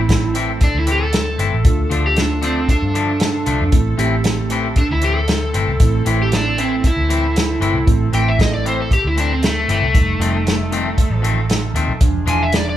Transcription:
Already playing: fingered electric bass A1, horn section E3 A3 C4 E4 A4, tine electric piano A3 C4 E4, electric slide guitar E4
0.09 kick, snare, closed hi-hat
0.34 clean electric guitar A2 E3 C4 E4, closed hi-hat
0.61 electric slide guitar D4, kick, closed hi-hat
0.75 fingered electric bass D2, electric slide guitar E4
0.86 clean electric guitar A2 E3 C4 E4, closed hi-hat
0.91 electric slide guitar G4
1.04 electric slide guitar A4
1.13 snare, closed hi-hat
1.38 fingered electric bass G1, clean electric guitar A2 E3 C4 E4, closed hi-hat
1.52 fingered electric bass A1
1.63 fingered electric bass D2, horn section F3 D4 F4, tine electric piano A3 D4 F4, kick, closed hi-hat
1.90 fingered electric bass D2, clean electric guitar D3 F3 A3 D4, tine electric piano A3 D4 F4, closed hi-hat
2.06 electric slide guitar G4
2.16 electric slide guitar D4, snare, closed hi-hat
2.42 clean electric guitar D3 F3 A3 D4, electric slide guitar C4, closed hi-hat
2.69 electric slide guitar D4, kick, closed hi-hat
2.82 fingered electric bass G2
2.94 clean electric guitar D3 F3 A3 D4, closed hi-hat
3.20 snare, closed hi-hat
3.46 fingered electric bass C2, clean electric guitar D3 F3 A3 D4, closed hi-hat
3.61 fingered electric bass F2
3.71 fingered electric bass A1, horn section E3 C4 E4, tine electric piano A3 C4 E4, kick, closed hi-hat
3.98 fingered electric bass A1, clean electric guitar A2 E3 C4 E4, tine electric piano A3 C4 G4, closed hi-hat
4.24 snare, closed hi-hat
4.50 clean electric guitar A2 E3 C4 E4, closed hi-hat
4.76 electric slide guitar D4, kick, closed hi-hat
4.91 fingered electric bass D2, electric slide guitar E4
5.01 clean electric guitar A2 E3 C4 E4, electric slide guitar G4, closed hi-hat
5.18 electric slide guitar A4
5.28 snare, closed hi-hat
5.54 fingered electric bass G1, clean electric guitar A2 E3 C4 E4, closed hi-hat
5.67 fingered electric bass C2
5.80 fingered electric bass A1, tine electric piano A3 C4 E4, kick, closed hi-hat
6.05 fingered electric bass A1, clean electric guitar A2 E3 C4 E4, tine electric piano A3 C4 E4, closed hi-hat
6.22 electric slide guitar G4
6.32 electric slide guitar D4, snare, closed hi-hat
6.57 clean electric guitar A2 E3 C4 E4, electric slide guitar C4, closed hi-hat
6.84 electric slide guitar E4, kick, closed hi-hat
6.96 fingered electric bass D2
7.09 clean electric guitar A2 E3 C4 E4, closed hi-hat
7.36 snare, closed hi-hat
7.60 fingered electric bass G1, clean electric guitar A2 E3 C4 E4, closed hi-hat
7.74 fingered electric bass C2
7.86 fingered electric bass A1, tine electric piano A3 C4 E4, kick, closed hi-hat
8.12 fingered electric bass A1, clean electric guitar A2 E3 C4 E4, tine electric piano A3 C4, electric slide guitar G5, closed hi-hat
8.28 electric slide guitar E5
8.39 electric slide guitar D#5, kick, snare, closed hi-hat
8.54 electric slide guitar D5
8.65 clean electric guitar A2 E3 C4 E4, electric slide guitar C5, closed hi-hat
8.82 electric slide guitar A4
8.91 electric slide guitar G4, kick, closed hi-hat
9.05 fingered electric bass D2, electric slide guitar E4
9.16 clean electric guitar A2 E3 C4 E4, electric slide guitar D4, closed hi-hat
9.33 electric slide guitar C4
9.43 electric slide guitar A3, snare, closed hi-hat
9.68 fingered electric bass G1, clean electric guitar A2 E3 C4 E4, electric slide guitar A3, closed hi-hat
9.82 fingered electric bass C2
9.94 fingered electric bass F1, tine electric piano G3 A3 D#4, horn section A3 D#4 F4 A4, kick, closed hi-hat
10.19 fingered electric bass F1, clean electric guitar F2 D#3 A3 C4, tine electric piano G3 A3 D#4, closed hi-hat
10.47 snare, closed hi-hat
10.71 clean electric guitar F2 D#3 A3 C4, closed hi-hat
10.98 kick, closed hi-hat
11.10 fingered electric bass A1
11.22 clean electric guitar F2 D#3 A3 C4, closed hi-hat
11.49 snare, closed hi-hat
11.74 fingered electric bass D#2, clean electric guitar F2 D#3 A3 C4, closed hi-hat
11.88 fingered electric bass B1
12.00 fingered electric bass E1, tine electric piano F3 G#3 D4, horn section G#3 D4 G#4, kick, closed hi-hat
12.25 fingered electric bass E1, clean electric guitar E3 G#3 D4 F4, tine electric piano F3 G#3 D4, electric slide guitar G#5, closed hi-hat
12.43 electric slide guitar E5
12.52 electric slide guitar D5, snare, closed hi-hat
12.69 electric slide guitar D5

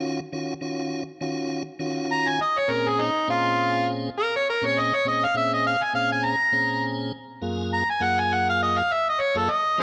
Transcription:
Already playing: tonewheel organ D#3 C#4 F4 F#4
0.33 tonewheel organ D#3 C#4 F4 F#4
0.61 tonewheel organ D#3 C#4 F4 F#4
1.21 tonewheel organ D#3 C#4 F4 F#4
1.79 tonewheel organ D#3 C#4 F4 F#4
2.12 harmonica A#5
2.28 harmonica G#5
2.41 harmonica D#5
2.58 harmonica C#5
2.68 tonewheel organ A#2 C4 C#4 G#4, harmonica A#4
2.88 harmonica G#4
3.01 harmonica D#4
3.27 tonewheel organ A#2 C4 C#4 G#4, harmonica F4
4.18 harmonica A#4
4.36 harmonica C#5
4.49 harmonica A#4
4.62 tonewheel organ A#2 C4 C#4 G#4, harmonica C#5
4.79 harmonica D#5
4.95 harmonica C#5
5.05 tonewheel organ A#2 C4 C#4 G#4, harmonica D#5
5.24 harmonica F5
5.34 tonewheel organ A#2 C4 C#4 G#4, harmonica E5
5.54 harmonica D#5
5.66 harmonica F5
5.82 harmonica G#5
5.93 tonewheel organ A#2 C4 C#4 G#4, harmonica F5
6.12 harmonica G#5
6.25 harmonica A#5
6.52 tonewheel organ A#2 C4 C#4 G#4
7.41 tonewheel organ F#2 A#3 F4 G#4
7.74 harmonica A#5
7.90 harmonica G#5
8.00 tonewheel organ F#2 A#3 F4 G#4, harmonica F#5
8.19 harmonica G#5
8.33 harmonica F#5
8.50 harmonica F5
8.63 harmonica D#5
8.78 harmonica F5
8.93 harmonica E5
9.09 harmonica D#5
9.21 harmonica C#5
9.34 tonewheel organ F#2 A#3 F4 G#4, harmonica A4
9.50 harmonica D#5
9.78 tonewheel organ F3 C4 D#4

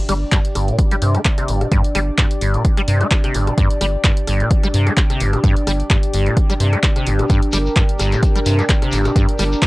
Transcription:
Already playing: analog synth pad D4 G4 D5
0.09 analog synth bass G1, acid bass G3, cross-stick, open hi-hat
0.32 acid bass G2, kick, cross-stick, clap, closed hi-hat
0.45 closed hi-hat
0.55 analog synth bass G1, acid bass G2, cross-stick, open hi-hat
0.68 acid bass A#2, closed hi-hat
0.79 kick, closed hi-hat
0.91 acid bass G3, cross-stick, closed hi-hat
1.02 analog synth bass G2, acid bass C3, open hi-hat
1.15 acid bass A#3, cross-stick, closed hi-hat
1.25 kick, clap, closed hi-hat
1.38 acid bass C3, cross-stick, closed hi-hat
1.48 analog synth bass G1, acid bass G2, open hi-hat
1.61 acid bass C3, cross-stick, closed hi-hat
1.72 acid bass G2, kick, closed hi-hat
1.84 closed hi-hat
1.95 analog synth bass G1, acid bass G3, cross-stick, open hi-hat
2.18 acid bass G2, kick, cross-stick, clap, closed hi-hat
2.31 closed hi-hat
2.41 analog synth bass G1, acid bass G2, open hi-hat
2.54 acid bass A#2, closed hi-hat
2.65 kick, closed hi-hat
2.77 acid bass G3, cross-stick, closed hi-hat
2.88 analog synth bass G2, acid bass C3, open hi-hat
3.01 acid bass A#3, cross-stick, closed hi-hat
3.11 kick, clap, closed hi-hat
3.24 acid bass C3, cross-stick, closed hi-hat
3.34 analog synth bass G1, acid bass G2, open hi-hat
3.47 acid bass C3, cross-stick, closed hi-hat
3.58 acid bass G2, kick, closed hi-hat
3.71 closed hi-hat
3.81 analog synth bass G1, acid bass G3, cross-stick, open hi-hat
4.04 acid bass G2, kick, cross-stick, clap, closed hi-hat
4.17 closed hi-hat
4.27 analog synth bass G1, acid bass G2, cross-stick, open hi-hat
4.40 acid bass A#2, closed hi-hat
4.51 kick, closed hi-hat
4.63 acid bass G3, cross-stick, closed hi-hat
4.74 analog synth bass G2, acid bass C3, open hi-hat
4.87 acid bass A#3, cross-stick, closed hi-hat
4.97 kick, clap, closed hi-hat
5.10 acid bass C3, cross-stick, closed hi-hat
5.20 analog synth bass G1, acid bass G2, open hi-hat
5.33 acid bass C3, cross-stick, closed hi-hat
5.44 acid bass G2, kick, closed hi-hat
5.57 closed hi-hat
5.67 analog synth bass G1, acid bass G3, cross-stick, open hi-hat
5.80 closed hi-hat
5.90 acid bass G2, kick, cross-stick, clap, closed hi-hat
6.03 closed hi-hat
6.13 analog synth bass G1, acid bass G2, open hi-hat
6.26 acid bass A#2, closed hi-hat
6.37 kick, closed hi-hat
6.50 acid bass G3, cross-stick, closed hi-hat
6.60 analog synth bass G2, acid bass C3, open hi-hat
6.73 acid bass A#3, cross-stick, closed hi-hat
6.83 kick, clap, closed hi-hat
6.96 acid bass C3, cross-stick, closed hi-hat
7.07 analog synth bass G1, acid bass G2, open hi-hat
7.19 acid bass C3, cross-stick, closed hi-hat
7.29 acid bass G2, analog synth pad A#4, kick, closed hi-hat, shekere
7.42 closed hi-hat
7.52 analog synth bass G1, acid bass G3, cross-stick, open hi-hat, shekere
7.66 shekere
7.76 acid bass G2, kick, cross-stick, clap, closed hi-hat, shekere
7.89 closed hi-hat
7.99 analog synth bass G1, acid bass G2, cross-stick, open hi-hat, shekere
8.12 acid bass A#2, closed hi-hat, shekere
8.23 kick, closed hi-hat, shekere
8.35 acid bass G3, cross-stick, closed hi-hat
8.46 analog synth bass G2, acid bass C3, open hi-hat, shekere
8.59 acid bass A#3, cross-stick, closed hi-hat, shekere
8.69 kick, clap, closed hi-hat, shekere
8.82 acid bass C3, cross-stick, closed hi-hat
8.92 analog synth bass G1, acid bass G2, open hi-hat, shekere
9.05 acid bass C3, cross-stick, closed hi-hat, shekere
9.16 acid bass G2, kick, closed hi-hat, shekere
9.29 closed hi-hat
9.39 analog synth bass G1, acid bass G3, cross-stick, open hi-hat, shekere
9.52 shekere
9.62 acid bass G2, kick, cross-stick, clap, closed hi-hat

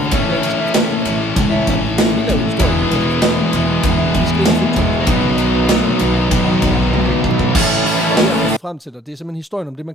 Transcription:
Already playing: distorted electric guitar A3 D4 F#4, clean electric guitar D4
0.00 clean electric guitar A3
0.11 upright bass A1, clean electric guitar A2 E3 A3 C#4 E4, distorted electric guitar A2 E3 A3 C#4, kick, ride
0.15 distorted electric guitar E4
0.43 ride
0.57 clean electric guitar A3 C#4 E4
0.72 clean electric guitar A2 E3 A3 C#4 E4, snare, ride
1.03 upright bass A1, clean electric guitar E3 A3 C#4 E4, ride
1.20 muted clean electric guitar stroke
1.36 upright bass C#2, kick, ride
1.49 clean electric guitar A3 C#4 E4
1.65 upright bass A1, clean electric guitar E3 A3 C#4 E4, kick, ride
1.82 muted clean electric guitar stroke
1.96 clean electric guitar A2 E3 A3 C#4 E4, snare, ride
2.29 upright bass A2, kick, ride
2.43 clean electric guitar A3 C#4 E4
2.58 upright bass E1, distorted electric guitar E2 B2 E3 G#3 B3 E4, clean electric guitar E2 B2 E3 G#3 B3 E4, kick, ride
2.90 upright bass E1, ride
3.05 clean electric guitar E3 G#3 B3 E4
3.21 clean electric guitar E2 B2 E3 G#3 B3 E4, snare, ride
3.51 upright bass E1, clean electric guitar E3 G#3 B3 E4, ride
3.67 muted clean electric guitar stroke
3.83 upright bass E1, kick, ride
3.98 clean electric guitar E3 G#3 B3 E4
4.12 upright bass E2, clean electric guitar E3 G#3 B3 E4, kick, ride
4.29 muted clean electric guitar stroke
4.44 clean electric guitar E2 B2 E3 G#3 B3 E4, snare, ride
4.76 upright bass E1, distorted electric guitar E2 B2 E3, kick, ride
4.90 clean electric guitar E3 G#3 B3 E4
5.06 upright bass B1, clean electric guitar B2 F#3 B3 D#4 F#4, distorted electric guitar B2 D#3 F#3 B3 D#4, kick, ride
5.38 ride
5.52 clean electric guitar B3 D#4 F#4
5.67 clean electric guitar B2 F#3 B3 D#4 F#4, snare, ride
5.98 upright bass B1, clean electric guitar F#3 B3 D#4 F#4, ride
6.14 muted clean electric guitar stroke
6.31 upright bass D#2, kick, ride
6.44 clean electric guitar B3 D#4 F#4
6.60 upright bass B1, clean electric guitar F#3 B3 D#4 F#4, kick, ride
6.76 muted clean electric guitar stroke
6.90 clean electric guitar B2 F#3 B3 D#4 F#4, high tom
7.21 upright bass B1, distorted electric guitar B2 F#3 B3, kick
7.37 clean electric guitar B3 D#4 F#4, kick
7.54 upright bass A1, distorted electric guitar A2 E3 A3 C#4 E4, tonewheel organ E4 A4 C#5 A5, kick, crash
7.85 distorted electric guitar E3 A3 C#4 E4, open hi-hat
8.01 distorted electric guitar A3 C#4 E4
8.16 distorted electric guitar A2 E3 A3 C#4 E4, snare, open hi-hat
8.30 distorted electric guitar A3 C#4 E4
8.48 muted distorted electric guitar stroke, open hi-hat

